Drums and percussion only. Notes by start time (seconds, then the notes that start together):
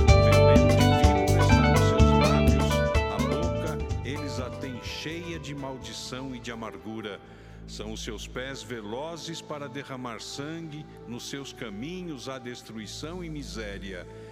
0.08 kick, muted conga, shekere
0.22 shekere
0.32 cross-stick, closed hi-hat
0.56 kick, high conga, shekere
0.69 cross-stick, shekere
0.80 closed hi-hat, muted conga, high conga, shekere
0.93 shekere
1.03 kick, cross-stick, shekere
1.17 shekere
1.27 closed hi-hat, shekere
1.40 cross-stick, shekere
1.51 kick, high conga, shekere
1.65 shekere
1.76 cross-stick, closed hi-hat, shekere
1.89 shekere
1.99 kick, muted conga, shekere
2.13 shekere
2.24 cross-stick, closed hi-hat, low conga, shekere
2.47 kick, high conga, shekere
2.60 cross-stick, shekere
2.71 closed hi-hat, muted conga, shekere
2.85 shekere
2.95 kick, cross-stick, muted conga, shekere
3.09 shekere
3.19 closed hi-hat, muted conga, high conga, shekere
3.32 cross-stick, shekere
3.43 kick, high conga, shekere
3.56 shekere
3.66 closed hi-hat, shekere
3.79 kick, shekere
3.89 kick, muted conga, shekere
4.03 shekere
4.16 cross-stick, closed hi-hat
4.37 kick, high conga, shekere
4.50 cross-stick, shekere
4.62 closed hi-hat, muted conga, high conga, shekere
4.74 shekere
4.85 kick, cross-stick, muted conga, shekere
4.98 shekere
5.09 closed hi-hat, muted conga, shekere
5.22 cross-stick, shekere
5.33 kick, high conga, shekere
5.47 shekere
5.57 cross-stick, closed hi-hat, shekere
5.71 shekere
5.81 kick, muted conga, shekere
5.94 shekere
6.05 cross-stick, closed hi-hat, low conga, shekere
6.19 shekere
6.29 kick, high conga, shekere
6.42 cross-stick
6.53 closed hi-hat, muted conga, shekere
6.66 shekere
6.77 kick, cross-stick, muted conga, low conga, shekere
6.90 shekere
7.01 closed hi-hat, muted conga, high conga, shekere
7.14 cross-stick, shekere
7.25 kick, high conga, shekere
7.39 shekere
7.49 closed hi-hat, shekere
7.62 kick, shekere